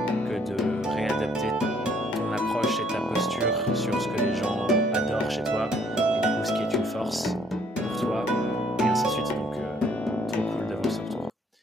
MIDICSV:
0, 0, Header, 1, 6, 480
1, 0, Start_track
1, 0, Key_signature, 3, "major"
1, 0, Tempo, 512821
1, 68, Time_signature, 4, 2, 24, 8
1, 10576, End_track
2, 0, Start_track
2, 0, Title_t, "Cuban tres"
2, 0, Program_c, 0, 25
2, 784, Note_on_c, 0, 69, 73
2, 1017, Note_off_c, 0, 69, 0
2, 1021, Note_on_c, 0, 71, 79
2, 1258, Note_off_c, 0, 71, 0
2, 1263, Note_on_c, 0, 69, 76
2, 1498, Note_off_c, 0, 69, 0
2, 1502, Note_on_c, 0, 71, 72
2, 1734, Note_off_c, 0, 71, 0
2, 1738, Note_on_c, 0, 73, 92
2, 2223, Note_on_c, 0, 71, 86
2, 2427, Note_off_c, 0, 73, 0
2, 2460, Note_off_c, 0, 71, 0
2, 2466, Note_on_c, 0, 73, 92
2, 2701, Note_off_c, 0, 73, 0
2, 2707, Note_on_c, 0, 71, 87
2, 2942, Note_off_c, 0, 71, 0
2, 2952, Note_on_c, 0, 73, 81
2, 3184, Note_off_c, 0, 73, 0
2, 3188, Note_on_c, 0, 74, 94
2, 3673, Note_on_c, 0, 71, 73
2, 3872, Note_off_c, 0, 74, 0
2, 3905, Note_off_c, 0, 71, 0
2, 3911, Note_on_c, 0, 74, 91
2, 4144, Note_off_c, 0, 74, 0
2, 4150, Note_on_c, 0, 73, 92
2, 4383, Note_off_c, 0, 73, 0
2, 4389, Note_on_c, 0, 74, 80
2, 4623, Note_off_c, 0, 74, 0
2, 4628, Note_on_c, 0, 78, 109
2, 5110, Note_on_c, 0, 76, 85
2, 5312, Note_off_c, 0, 78, 0
2, 5343, Note_off_c, 0, 76, 0
2, 5350, Note_on_c, 0, 78, 95
2, 5584, Note_off_c, 0, 78, 0
2, 5590, Note_on_c, 0, 76, 97
2, 5823, Note_off_c, 0, 76, 0
2, 5830, Note_on_c, 0, 78, 93
2, 6063, Note_off_c, 0, 78, 0
2, 6068, Note_on_c, 0, 76, 89
2, 6752, Note_off_c, 0, 76, 0
2, 7267, Note_on_c, 0, 73, 81
2, 7715, Note_off_c, 0, 73, 0
2, 7747, Note_on_c, 0, 71, 76
2, 8195, Note_off_c, 0, 71, 0
2, 8225, Note_on_c, 0, 69, 78
2, 8460, Note_off_c, 0, 69, 0
2, 8467, Note_on_c, 0, 73, 90
2, 8701, Note_off_c, 0, 73, 0
2, 10576, End_track
3, 0, Start_track
3, 0, Title_t, "Steel-string acoustic guitar"
3, 0, Program_c, 1, 25
3, 74, Note_on_c, 1, 47, 73
3, 78, Note_on_c, 1, 50, 71
3, 80, Note_on_c, 1, 57, 80
3, 85, Note_on_c, 1, 59, 85
3, 90, Note_on_c, 1, 66, 85
3, 298, Note_off_c, 1, 66, 0
3, 302, Note_off_c, 1, 47, 0
3, 304, Note_off_c, 1, 50, 0
3, 305, Note_off_c, 1, 57, 0
3, 307, Note_off_c, 1, 59, 0
3, 309, Note_on_c, 1, 66, 49
3, 321, Note_on_c, 1, 59, 45
3, 333, Note_on_c, 1, 57, 42
3, 540, Note_off_c, 1, 66, 0
3, 546, Note_off_c, 1, 57, 0
3, 546, Note_off_c, 1, 59, 0
3, 551, Note_on_c, 1, 47, 69
3, 553, Note_on_c, 1, 50, 72
3, 557, Note_on_c, 1, 57, 77
3, 565, Note_on_c, 1, 59, 76
3, 571, Note_on_c, 1, 66, 69
3, 775, Note_off_c, 1, 66, 0
3, 781, Note_off_c, 1, 47, 0
3, 782, Note_off_c, 1, 50, 0
3, 784, Note_off_c, 1, 57, 0
3, 784, Note_off_c, 1, 59, 0
3, 786, Note_on_c, 1, 66, 51
3, 795, Note_on_c, 1, 59, 41
3, 803, Note_on_c, 1, 57, 36
3, 1018, Note_off_c, 1, 66, 0
3, 1023, Note_off_c, 1, 57, 0
3, 1023, Note_off_c, 1, 59, 0
3, 1269, Note_on_c, 1, 66, 55
3, 1284, Note_on_c, 1, 62, 45
3, 1294, Note_on_c, 1, 57, 42
3, 1500, Note_off_c, 1, 66, 0
3, 1507, Note_off_c, 1, 62, 0
3, 1510, Note_off_c, 1, 57, 0
3, 1515, Note_on_c, 1, 50, 68
3, 1521, Note_on_c, 1, 57, 61
3, 1526, Note_on_c, 1, 62, 71
3, 1532, Note_on_c, 1, 66, 73
3, 1983, Note_off_c, 1, 50, 0
3, 1986, Note_off_c, 1, 57, 0
3, 1989, Note_off_c, 1, 62, 0
3, 1990, Note_on_c, 1, 52, 73
3, 1992, Note_off_c, 1, 66, 0
3, 1998, Note_on_c, 1, 57, 74
3, 2007, Note_on_c, 1, 61, 77
3, 2013, Note_on_c, 1, 64, 90
3, 2221, Note_off_c, 1, 52, 0
3, 2225, Note_off_c, 1, 57, 0
3, 2227, Note_off_c, 1, 64, 0
3, 2229, Note_off_c, 1, 61, 0
3, 2238, Note_on_c, 1, 64, 54
3, 2249, Note_on_c, 1, 61, 45
3, 2260, Note_on_c, 1, 57, 42
3, 2465, Note_off_c, 1, 64, 0
3, 2469, Note_off_c, 1, 57, 0
3, 2470, Note_off_c, 1, 61, 0
3, 2470, Note_on_c, 1, 52, 70
3, 2480, Note_on_c, 1, 57, 69
3, 2486, Note_on_c, 1, 61, 80
3, 2492, Note_on_c, 1, 64, 72
3, 2692, Note_off_c, 1, 64, 0
3, 2701, Note_off_c, 1, 52, 0
3, 2703, Note_on_c, 1, 64, 49
3, 2704, Note_off_c, 1, 61, 0
3, 2706, Note_off_c, 1, 57, 0
3, 2715, Note_on_c, 1, 61, 43
3, 2723, Note_on_c, 1, 57, 40
3, 2938, Note_off_c, 1, 64, 0
3, 2943, Note_off_c, 1, 61, 0
3, 2947, Note_off_c, 1, 57, 0
3, 3180, Note_on_c, 1, 64, 52
3, 3196, Note_on_c, 1, 59, 48
3, 3205, Note_on_c, 1, 56, 41
3, 3416, Note_off_c, 1, 64, 0
3, 3424, Note_off_c, 1, 59, 0
3, 3425, Note_off_c, 1, 56, 0
3, 3425, Note_on_c, 1, 47, 69
3, 3434, Note_on_c, 1, 50, 72
3, 3436, Note_on_c, 1, 56, 71
3, 3445, Note_on_c, 1, 59, 73
3, 3447, Note_on_c, 1, 64, 75
3, 3891, Note_off_c, 1, 47, 0
3, 3898, Note_off_c, 1, 50, 0
3, 3902, Note_on_c, 1, 47, 65
3, 3904, Note_off_c, 1, 56, 0
3, 3905, Note_off_c, 1, 59, 0
3, 3910, Note_off_c, 1, 64, 0
3, 3910, Note_on_c, 1, 50, 76
3, 3913, Note_on_c, 1, 57, 81
3, 3917, Note_on_c, 1, 59, 81
3, 3919, Note_on_c, 1, 66, 74
3, 4137, Note_off_c, 1, 47, 0
3, 4137, Note_off_c, 1, 66, 0
3, 4141, Note_off_c, 1, 50, 0
3, 4142, Note_off_c, 1, 57, 0
3, 4144, Note_off_c, 1, 59, 0
3, 4148, Note_on_c, 1, 66, 47
3, 4160, Note_on_c, 1, 59, 46
3, 4170, Note_on_c, 1, 57, 39
3, 4380, Note_off_c, 1, 66, 0
3, 4386, Note_off_c, 1, 57, 0
3, 4386, Note_off_c, 1, 59, 0
3, 4388, Note_on_c, 1, 47, 70
3, 4393, Note_on_c, 1, 50, 67
3, 4397, Note_on_c, 1, 57, 74
3, 4402, Note_on_c, 1, 59, 74
3, 4407, Note_on_c, 1, 66, 78
3, 4620, Note_off_c, 1, 47, 0
3, 4620, Note_off_c, 1, 66, 0
3, 4623, Note_off_c, 1, 50, 0
3, 4625, Note_off_c, 1, 57, 0
3, 4627, Note_off_c, 1, 59, 0
3, 4632, Note_on_c, 1, 66, 43
3, 4642, Note_on_c, 1, 59, 47
3, 4653, Note_on_c, 1, 57, 39
3, 4862, Note_off_c, 1, 66, 0
3, 4864, Note_off_c, 1, 57, 0
3, 4867, Note_off_c, 1, 59, 0
3, 5104, Note_on_c, 1, 66, 57
3, 5117, Note_on_c, 1, 62, 47
3, 5128, Note_on_c, 1, 57, 45
3, 5338, Note_off_c, 1, 66, 0
3, 5344, Note_off_c, 1, 62, 0
3, 5348, Note_off_c, 1, 57, 0
3, 5351, Note_on_c, 1, 50, 59
3, 5359, Note_on_c, 1, 57, 72
3, 5366, Note_on_c, 1, 62, 71
3, 5372, Note_on_c, 1, 66, 82
3, 5821, Note_off_c, 1, 50, 0
3, 5823, Note_off_c, 1, 57, 0
3, 5826, Note_on_c, 1, 52, 73
3, 5829, Note_off_c, 1, 62, 0
3, 5832, Note_off_c, 1, 66, 0
3, 5834, Note_on_c, 1, 57, 74
3, 5841, Note_on_c, 1, 61, 77
3, 5847, Note_on_c, 1, 64, 91
3, 6059, Note_off_c, 1, 52, 0
3, 6060, Note_off_c, 1, 64, 0
3, 6063, Note_off_c, 1, 57, 0
3, 6066, Note_off_c, 1, 61, 0
3, 6071, Note_on_c, 1, 64, 55
3, 6081, Note_on_c, 1, 61, 44
3, 6088, Note_on_c, 1, 57, 42
3, 6302, Note_off_c, 1, 64, 0
3, 6304, Note_off_c, 1, 57, 0
3, 6306, Note_off_c, 1, 61, 0
3, 6309, Note_on_c, 1, 52, 72
3, 6315, Note_on_c, 1, 57, 74
3, 6319, Note_on_c, 1, 61, 78
3, 6329, Note_on_c, 1, 64, 77
3, 6538, Note_off_c, 1, 64, 0
3, 6540, Note_off_c, 1, 52, 0
3, 6543, Note_off_c, 1, 57, 0
3, 6545, Note_off_c, 1, 61, 0
3, 6549, Note_on_c, 1, 64, 45
3, 6563, Note_on_c, 1, 61, 41
3, 6570, Note_on_c, 1, 57, 37
3, 6780, Note_off_c, 1, 64, 0
3, 6787, Note_off_c, 1, 61, 0
3, 6788, Note_off_c, 1, 57, 0
3, 7028, Note_on_c, 1, 64, 54
3, 7040, Note_on_c, 1, 59, 45
3, 7049, Note_on_c, 1, 56, 44
3, 7260, Note_off_c, 1, 64, 0
3, 7264, Note_off_c, 1, 56, 0
3, 7265, Note_off_c, 1, 59, 0
3, 7265, Note_on_c, 1, 47, 63
3, 7270, Note_on_c, 1, 50, 67
3, 7275, Note_on_c, 1, 56, 66
3, 7279, Note_on_c, 1, 59, 74
3, 7284, Note_on_c, 1, 64, 69
3, 7738, Note_off_c, 1, 47, 0
3, 7740, Note_off_c, 1, 50, 0
3, 7743, Note_off_c, 1, 56, 0
3, 7745, Note_off_c, 1, 59, 0
3, 7747, Note_off_c, 1, 64, 0
3, 7750, Note_on_c, 1, 47, 73
3, 7754, Note_on_c, 1, 50, 69
3, 7758, Note_on_c, 1, 57, 71
3, 7765, Note_on_c, 1, 59, 74
3, 7768, Note_on_c, 1, 66, 77
3, 7978, Note_off_c, 1, 66, 0
3, 7980, Note_off_c, 1, 47, 0
3, 7982, Note_off_c, 1, 50, 0
3, 7984, Note_off_c, 1, 57, 0
3, 7988, Note_off_c, 1, 59, 0
3, 7989, Note_on_c, 1, 66, 48
3, 8003, Note_on_c, 1, 59, 43
3, 8009, Note_on_c, 1, 57, 44
3, 8220, Note_off_c, 1, 66, 0
3, 8227, Note_off_c, 1, 59, 0
3, 8229, Note_off_c, 1, 57, 0
3, 8232, Note_on_c, 1, 47, 74
3, 8239, Note_on_c, 1, 50, 76
3, 8244, Note_on_c, 1, 57, 81
3, 8248, Note_on_c, 1, 59, 80
3, 8254, Note_on_c, 1, 66, 88
3, 8460, Note_off_c, 1, 66, 0
3, 8461, Note_off_c, 1, 47, 0
3, 8464, Note_off_c, 1, 50, 0
3, 8467, Note_off_c, 1, 57, 0
3, 8469, Note_off_c, 1, 59, 0
3, 8472, Note_on_c, 1, 66, 46
3, 8480, Note_on_c, 1, 59, 43
3, 8487, Note_on_c, 1, 57, 38
3, 8701, Note_off_c, 1, 66, 0
3, 8705, Note_off_c, 1, 59, 0
3, 8706, Note_off_c, 1, 57, 0
3, 8948, Note_on_c, 1, 66, 46
3, 8958, Note_on_c, 1, 62, 48
3, 8966, Note_on_c, 1, 57, 42
3, 9179, Note_off_c, 1, 66, 0
3, 9184, Note_off_c, 1, 57, 0
3, 9184, Note_off_c, 1, 62, 0
3, 9184, Note_on_c, 1, 50, 66
3, 9195, Note_on_c, 1, 57, 70
3, 9197, Note_on_c, 1, 62, 71
3, 9205, Note_on_c, 1, 66, 78
3, 9656, Note_off_c, 1, 50, 0
3, 9662, Note_off_c, 1, 57, 0
3, 9663, Note_off_c, 1, 62, 0
3, 9667, Note_off_c, 1, 66, 0
3, 9667, Note_on_c, 1, 52, 75
3, 9674, Note_on_c, 1, 57, 71
3, 9677, Note_on_c, 1, 61, 75
3, 9686, Note_on_c, 1, 64, 84
3, 9889, Note_off_c, 1, 64, 0
3, 9898, Note_off_c, 1, 52, 0
3, 9900, Note_on_c, 1, 64, 50
3, 9901, Note_off_c, 1, 57, 0
3, 9903, Note_off_c, 1, 61, 0
3, 9916, Note_on_c, 1, 61, 44
3, 9922, Note_on_c, 1, 57, 37
3, 10134, Note_off_c, 1, 64, 0
3, 10138, Note_off_c, 1, 57, 0
3, 10142, Note_off_c, 1, 61, 0
3, 10143, Note_on_c, 1, 52, 78
3, 10150, Note_on_c, 1, 57, 72
3, 10162, Note_on_c, 1, 61, 77
3, 10166, Note_on_c, 1, 64, 85
3, 10372, Note_off_c, 1, 64, 0
3, 10375, Note_off_c, 1, 52, 0
3, 10379, Note_off_c, 1, 57, 0
3, 10383, Note_on_c, 1, 64, 51
3, 10385, Note_off_c, 1, 61, 0
3, 10396, Note_on_c, 1, 61, 42
3, 10405, Note_on_c, 1, 57, 40
3, 10576, Note_off_c, 1, 57, 0
3, 10576, Note_off_c, 1, 61, 0
3, 10576, Note_off_c, 1, 64, 0
3, 10576, End_track
4, 0, Start_track
4, 0, Title_t, "Tuba"
4, 0, Program_c, 2, 58
4, 0, Note_on_c, 2, 35, 78
4, 725, Note_off_c, 2, 35, 0
4, 784, Note_on_c, 2, 38, 96
4, 1470, Note_off_c, 2, 38, 0
4, 1505, Note_on_c, 2, 33, 78
4, 2394, Note_off_c, 2, 33, 0
4, 2707, Note_on_c, 2, 28, 96
4, 3392, Note_off_c, 2, 28, 0
4, 3426, Note_on_c, 2, 35, 90
4, 4568, Note_off_c, 2, 35, 0
4, 4625, Note_on_c, 2, 38, 98
4, 5311, Note_off_c, 2, 38, 0
4, 5346, Note_on_c, 2, 33, 86
4, 6487, Note_off_c, 2, 33, 0
4, 6544, Note_on_c, 2, 28, 92
4, 6981, Note_off_c, 2, 28, 0
4, 7263, Note_on_c, 2, 35, 86
4, 8404, Note_off_c, 2, 35, 0
4, 8461, Note_on_c, 2, 38, 91
4, 9147, Note_off_c, 2, 38, 0
4, 9183, Note_on_c, 2, 33, 85
4, 10323, Note_off_c, 2, 33, 0
4, 10379, Note_on_c, 2, 28, 98
4, 10576, Note_off_c, 2, 28, 0
4, 10576, End_track
5, 0, Start_track
5, 0, Title_t, "Muted steel-string acoustic guitar strokes"
5, 1033, Note_on_c, 9, 29, 62
5, 1127, Note_off_c, 9, 29, 0
5, 2950, Note_on_c, 9, 29, 62
5, 3043, Note_off_c, 9, 29, 0
5, 4868, Note_on_c, 9, 29, 65
5, 4962, Note_off_c, 9, 29, 0
5, 6790, Note_on_c, 9, 29, 60
5, 6883, Note_off_c, 9, 29, 0
5, 8715, Note_on_c, 9, 29, 60
5, 8808, Note_off_c, 9, 29, 0
5, 10576, End_track
6, 0, Start_track
6, 0, Title_t, "Drums"
6, 69, Note_on_c, 9, 63, 33
6, 73, Note_on_c, 9, 60, 68
6, 162, Note_off_c, 9, 63, 0
6, 167, Note_off_c, 9, 60, 0
6, 307, Note_on_c, 9, 63, 34
6, 309, Note_on_c, 9, 60, 35
6, 401, Note_off_c, 9, 63, 0
6, 402, Note_off_c, 9, 60, 0
6, 548, Note_on_c, 9, 63, 93
6, 550, Note_on_c, 9, 60, 58
6, 642, Note_off_c, 9, 63, 0
6, 644, Note_off_c, 9, 60, 0
6, 789, Note_on_c, 9, 63, 34
6, 883, Note_off_c, 9, 63, 0
6, 1029, Note_on_c, 9, 60, 64
6, 1031, Note_on_c, 9, 63, 33
6, 1123, Note_off_c, 9, 60, 0
6, 1124, Note_off_c, 9, 63, 0
6, 1266, Note_on_c, 9, 63, 31
6, 1275, Note_on_c, 9, 60, 34
6, 1359, Note_off_c, 9, 63, 0
6, 1368, Note_off_c, 9, 60, 0
6, 1508, Note_on_c, 9, 63, 86
6, 1516, Note_on_c, 9, 60, 37
6, 1516, Note_on_c, 9, 61, 87
6, 1602, Note_off_c, 9, 63, 0
6, 1610, Note_off_c, 9, 60, 0
6, 1610, Note_off_c, 9, 61, 0
6, 1746, Note_on_c, 9, 63, 92
6, 1748, Note_on_c, 9, 60, 32
6, 1840, Note_off_c, 9, 63, 0
6, 1841, Note_off_c, 9, 60, 0
6, 1988, Note_on_c, 9, 63, 34
6, 1993, Note_on_c, 9, 60, 66
6, 2082, Note_off_c, 9, 63, 0
6, 2086, Note_off_c, 9, 60, 0
6, 2228, Note_on_c, 9, 63, 33
6, 2230, Note_on_c, 9, 60, 34
6, 2322, Note_off_c, 9, 63, 0
6, 2324, Note_off_c, 9, 60, 0
6, 2466, Note_on_c, 9, 63, 93
6, 2468, Note_on_c, 9, 60, 60
6, 2560, Note_off_c, 9, 63, 0
6, 2561, Note_off_c, 9, 60, 0
6, 2712, Note_on_c, 9, 63, 32
6, 2805, Note_off_c, 9, 63, 0
6, 2952, Note_on_c, 9, 60, 67
6, 2953, Note_on_c, 9, 63, 34
6, 2953, Note_on_c, 9, 64, 77
6, 3046, Note_off_c, 9, 60, 0
6, 3046, Note_off_c, 9, 63, 0
6, 3046, Note_off_c, 9, 64, 0
6, 3194, Note_on_c, 9, 63, 34
6, 3195, Note_on_c, 9, 60, 35
6, 3288, Note_off_c, 9, 63, 0
6, 3289, Note_off_c, 9, 60, 0
6, 3436, Note_on_c, 9, 63, 83
6, 3439, Note_on_c, 9, 60, 35
6, 3439, Note_on_c, 9, 61, 83
6, 3530, Note_off_c, 9, 63, 0
6, 3533, Note_off_c, 9, 60, 0
6, 3533, Note_off_c, 9, 61, 0
6, 3677, Note_on_c, 9, 60, 34
6, 3678, Note_on_c, 9, 63, 89
6, 3770, Note_off_c, 9, 60, 0
6, 3771, Note_off_c, 9, 63, 0
6, 3915, Note_on_c, 9, 60, 66
6, 3920, Note_on_c, 9, 63, 38
6, 4008, Note_off_c, 9, 60, 0
6, 4014, Note_off_c, 9, 63, 0
6, 4153, Note_on_c, 9, 60, 35
6, 4156, Note_on_c, 9, 63, 33
6, 4246, Note_off_c, 9, 60, 0
6, 4249, Note_off_c, 9, 63, 0
6, 4390, Note_on_c, 9, 60, 58
6, 4398, Note_on_c, 9, 63, 93
6, 4483, Note_off_c, 9, 60, 0
6, 4491, Note_off_c, 9, 63, 0
6, 4636, Note_on_c, 9, 63, 34
6, 4730, Note_off_c, 9, 63, 0
6, 4873, Note_on_c, 9, 60, 70
6, 4875, Note_on_c, 9, 63, 32
6, 4967, Note_off_c, 9, 60, 0
6, 4968, Note_off_c, 9, 63, 0
6, 5113, Note_on_c, 9, 63, 34
6, 5114, Note_on_c, 9, 60, 34
6, 5206, Note_off_c, 9, 63, 0
6, 5208, Note_off_c, 9, 60, 0
6, 5352, Note_on_c, 9, 63, 83
6, 5356, Note_on_c, 9, 60, 35
6, 5356, Note_on_c, 9, 61, 86
6, 5446, Note_off_c, 9, 63, 0
6, 5450, Note_off_c, 9, 60, 0
6, 5450, Note_off_c, 9, 61, 0
6, 5592, Note_on_c, 9, 63, 86
6, 5597, Note_on_c, 9, 60, 34
6, 5686, Note_off_c, 9, 63, 0
6, 5691, Note_off_c, 9, 60, 0
6, 5832, Note_on_c, 9, 63, 36
6, 5834, Note_on_c, 9, 60, 69
6, 5926, Note_off_c, 9, 63, 0
6, 5928, Note_off_c, 9, 60, 0
6, 6068, Note_on_c, 9, 60, 34
6, 6074, Note_on_c, 9, 63, 34
6, 6162, Note_off_c, 9, 60, 0
6, 6167, Note_off_c, 9, 63, 0
6, 6307, Note_on_c, 9, 60, 61
6, 6309, Note_on_c, 9, 63, 92
6, 6400, Note_off_c, 9, 60, 0
6, 6402, Note_off_c, 9, 63, 0
6, 6557, Note_on_c, 9, 63, 36
6, 6650, Note_off_c, 9, 63, 0
6, 6784, Note_on_c, 9, 60, 72
6, 6794, Note_on_c, 9, 63, 34
6, 6794, Note_on_c, 9, 64, 73
6, 6877, Note_off_c, 9, 60, 0
6, 6888, Note_off_c, 9, 63, 0
6, 6888, Note_off_c, 9, 64, 0
6, 7028, Note_on_c, 9, 60, 33
6, 7031, Note_on_c, 9, 63, 34
6, 7031, Note_on_c, 9, 64, 71
6, 7121, Note_off_c, 9, 60, 0
6, 7125, Note_off_c, 9, 63, 0
6, 7125, Note_off_c, 9, 64, 0
6, 7265, Note_on_c, 9, 60, 36
6, 7265, Note_on_c, 9, 61, 83
6, 7273, Note_on_c, 9, 63, 85
6, 7358, Note_off_c, 9, 60, 0
6, 7358, Note_off_c, 9, 61, 0
6, 7367, Note_off_c, 9, 63, 0
6, 7506, Note_on_c, 9, 60, 35
6, 7511, Note_on_c, 9, 63, 78
6, 7600, Note_off_c, 9, 60, 0
6, 7605, Note_off_c, 9, 63, 0
6, 7743, Note_on_c, 9, 60, 66
6, 7756, Note_on_c, 9, 63, 36
6, 7837, Note_off_c, 9, 60, 0
6, 7850, Note_off_c, 9, 63, 0
6, 7986, Note_on_c, 9, 60, 36
6, 7998, Note_on_c, 9, 63, 34
6, 8080, Note_off_c, 9, 60, 0
6, 8092, Note_off_c, 9, 63, 0
6, 8227, Note_on_c, 9, 60, 62
6, 8234, Note_on_c, 9, 63, 96
6, 8321, Note_off_c, 9, 60, 0
6, 8327, Note_off_c, 9, 63, 0
6, 8470, Note_on_c, 9, 63, 36
6, 8563, Note_off_c, 9, 63, 0
6, 8707, Note_on_c, 9, 60, 69
6, 8709, Note_on_c, 9, 63, 33
6, 8801, Note_off_c, 9, 60, 0
6, 8802, Note_off_c, 9, 63, 0
6, 8945, Note_on_c, 9, 63, 33
6, 8954, Note_on_c, 9, 60, 35
6, 9039, Note_off_c, 9, 63, 0
6, 9047, Note_off_c, 9, 60, 0
6, 9185, Note_on_c, 9, 63, 92
6, 9190, Note_on_c, 9, 60, 35
6, 9190, Note_on_c, 9, 61, 89
6, 9279, Note_off_c, 9, 63, 0
6, 9284, Note_off_c, 9, 60, 0
6, 9284, Note_off_c, 9, 61, 0
6, 9422, Note_on_c, 9, 63, 84
6, 9434, Note_on_c, 9, 60, 34
6, 9516, Note_off_c, 9, 63, 0
6, 9528, Note_off_c, 9, 60, 0
6, 9664, Note_on_c, 9, 63, 39
6, 9673, Note_on_c, 9, 60, 73
6, 9758, Note_off_c, 9, 63, 0
6, 9766, Note_off_c, 9, 60, 0
6, 9903, Note_on_c, 9, 63, 33
6, 9912, Note_on_c, 9, 60, 35
6, 9997, Note_off_c, 9, 63, 0
6, 10006, Note_off_c, 9, 60, 0
6, 10147, Note_on_c, 9, 63, 103
6, 10151, Note_on_c, 9, 60, 60
6, 10240, Note_off_c, 9, 63, 0
6, 10245, Note_off_c, 9, 60, 0
6, 10389, Note_on_c, 9, 63, 37
6, 10483, Note_off_c, 9, 63, 0
6, 10576, End_track
0, 0, End_of_file